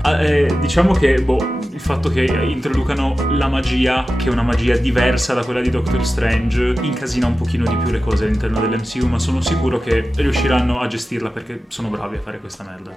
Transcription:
<<
  \new Staff \with { instrumentName = "Clean electric guitar" } { \time 4/4 \key e \major \tempo 4 = 67 r8 <gis b e'>8 r8 <gis b e'>8 r8 <gis b e'>8 r8 <gis b e'>8 | r8 <fis b dis'>8 r8 <fis b dis'>8 r8 <fis b dis'>8 r8 <fis b dis'>8 | r8 <b e' gis'>8 r8 <b e' gis'>8 r8 <b e' gis'>8 r8 <b e' gis'>8 | }
  \new Staff \with { instrumentName = "Fingered electric bass" } { \clef bass \time 4/4 \key e \major e,8. b,,16 b,,8 r8 e,8 dis,16 r16 cis,4 | b,,16 r16 b,,16 a,,16 b,,8 b,,16 r8 dis,16 b,,8 b,,8 r8 | e,8. b,,16 b,,8 r8 e,8 dis,16 r16 cis,4 | }
  \new DrumStaff \with { instrumentName = "Drums" } \drummode { \time 4/4 hh16 hh16 hh16 hh16 <hh bd ss>16 hh16 hh16 hh16 hh16 hh16 hh8 <hh bd ss>16 hh16 hh16 hh16 | hh16 hh16 hh16 hh16 <hh bd ss>16 hh16 hh16 <hh ss>16 hh16 hh16 hh8 <hh bd ss>16 hh16 hh16 hh16 | hh16 hh16 hh16 hh16 <hh bd ss>16 hh16 hh16 hh16 hh16 hh16 hh8 <hh bd ss>16 hh16 hh16 hh16 | }
>>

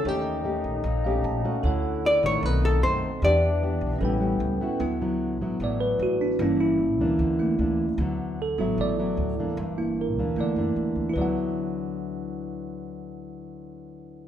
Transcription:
<<
  \new Staff \with { instrumentName = "Hollow-body jazz guitar" } { \time 4/4 \key d \major \tempo 4 = 151 g'2.~ g'8 r8 | r4 d''8 cis''8 b'8 a'8 c''4 | d''2 r2 | r1 |
r1 | r1 | r1 | r1 |
r1 | }
  \new Staff \with { instrumentName = "Tine electric piano" } { \time 4/4 \key d \major << { r2 r8 f''8 a''4 | r1 | r1 | r2 d''8 b'8 fis'8 d'8 |
cis'8 e'8 r2. | r4 a'4 d''4. r8 | r4 bes'4 d''4. r8 | r1 |
r1 | } \\ { <ees' a' des'' g''>1 | <a' cis'' fis''>2 <b c' a' dis''>2 | <d' g' b' e''>2 <cis' a' b' g''>2 | <fis b e'>8 r2. r8 |
<bes e'>8 r2 <a bes e'>8 r4 | r4. <fis b e'>4. r4 | r8 <bes e'>4. <a bes e'>8 r4. | <e' b' d'' fis''>1~ |
<e' b' d'' fis''>1 | } >> }
  \new Staff \with { instrumentName = "Trombone" } { \time 4/4 \key d \major ees'1 | e'2 dis'4. r8 | d'2 e'4. r8 | r1 |
r1 | r1 | r1 | r1 |
r1 | }
  \new Staff \with { instrumentName = "Nylon-string guitar" } { \time 4/4 \key d \major << { <a des' g'>4 <a des' g'>4 r8 <a des' g'>4 <a des' fis'>8~ | <a des' fis'>4. <ees a>4. <dis a c'>8 r8 | <b d' g'>8 r8 <b d' g'>4 <g b cis'>8 <g b cis'>4 <b e' fis'>8~ | <b e' fis'>8 <fis b e'>4 <fis b e'>8 <fis b e'>4. r8 |
<e bes d'>4 r8 <e bes d'>4. <e bes d'>8 r8 | <fis b e'>4 r8 <fis b e'>4 <fis b e'>4 <e bes d'>8~ | <e bes d'>4. <e bes d'>4 <e bes d'>4. | <d fis b e'>1~ |
<d fis b e'>1 | } \\ { ees2 bes,2 | d2 b,2 | e2 a,2 | d2 a,2 |
g,2 d2 | d2 a,2 | g,2 d2 | r1 |
r1 | } >> }
  \new Staff \with { instrumentName = "Upright bass" } { \clef bass \time 4/4 \key d \major ees,4. bes,,8 bes,,4 bes,,8 r8 | d,4. a,,8 b,,4 fis,8 r8 | e,4. b,,8 a,,4 cis,8 r8 | d,4. a,,8 a,,4 a,,4 |
g,,4. d,8 d,4 d,4 | d,4. a,,8 a,,4 d,4 | g,,4. d,8 d,8 fis,8 e,8 d,8 | d,1~ |
d,1 | }
>>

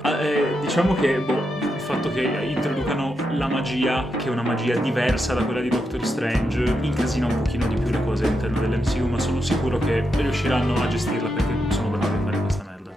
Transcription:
<<
  \new Staff \with { instrumentName = "Lead electric guitar" } { \time 4/4 \key g \major \tempo 4 = 95 d''8 b'16 a'16 b'8 d''2~ d''8~ | d''8 r2. r8 | r1 | r1 |
d''16 a'16 d''16 g'16 f'8 d'4 r4. | }
  \new Staff \with { instrumentName = "Overdriven electric guitar" } { \clef bass \time 4/4 \key g \major <g, d>8 <g, d>8 <g, e>8 <g, d>8 <g, d>8 <g, d>8 <g, e>8 <g, d>8 | <g, d>8 <g, d>8 <g, e>8 <g, d>8 <g, d>8 <g, d>8 <g, e>8 <g, d>8 | <d, a,>8 <d, a,>8 <d, b,>8 <d, a,>8 <d, a,>8 <d, a,>8 <d, b,>8 <d, a,>8 | <f, c>8 <f, c>8 <f, d>8 <f, c>8 <f, c>8 <f, c>8 <f, d>8 <g, d>8 |
<g, d>8 <g, d>8 <g, e>8 <g, d>8 <g, d>8 <g, d>8 <g, e>8 <g, d>8 | }
  \new Staff \with { instrumentName = "Picked electric bass" } { \clef bass \time 4/4 \key g \major r1 | r1 | d,,8 r4. c,8 d,4~ d,16 d,,16 | f,,16 c,4.~ c,16 f,,4. g,,8~ |
g,,4. r8 e,,8 g,4~ g,16 g,,16 | }
  \new DrumStaff \with { instrumentName = "Drums" } \drummode { \time 4/4 r4 r4 r4 r4 | r4 r4 r4 r4 | <hh bd>8 hh8 <hh sn>8 hh8 <hh bd>8 <hh bd>8 <hh sn>8 hh16 bd16 | <hh bd>16 bd16 hh8 <hh sn>8 hh8 <hh bd>8 hh8 <hh sn>8 hh8 |
<hh bd>8 hh16 sn16 <hh sn>8 hh8 <hh bd>8 <hh bd>8 <hh sn>8 hh16 bd16 | }
>>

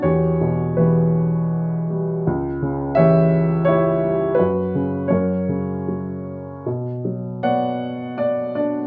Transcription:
<<
  \new Staff \with { instrumentName = "Upright piano" } { \time 3/4 \key b \minor \tempo 4 = 82 << { cis''4 b'4. r8 | r4 e''4 cis''4 | b'4 cis''4. r8 | r4 fis''4 d''8 d''8 | } \\ { <fis' g'>4 <fis' g'>4. r8 | r4 <g' cis''>4 <e' g'>4 | fis'4 <fis' ais'>4. r8 | r4 <cis'' d''>4. r8 | } >> }
  \new Staff \with { instrumentName = "Upright piano" } { \clef bass \time 3/4 \key b \minor e,8 b,8 e4. g8 | cis,8 cis8 e4. g8 | fis,8 cis8 fis,8 cis8 fis4 | b,8 fis8 b4. d'8 | }
>>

